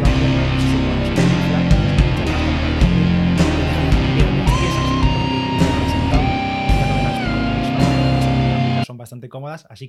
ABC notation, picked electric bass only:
X:1
M:4/4
L:1/16
Q:1/4=54
K:Cm
V:1 name="Picked electric bass" clef=bass
C,,,4 F,,,2 G,,, F,,, E,,,2 F,,,2 E,,,2 C,,, ^F,,, | C,,,4 E,,,4 G,,,2 A,,,2 C,,4 |]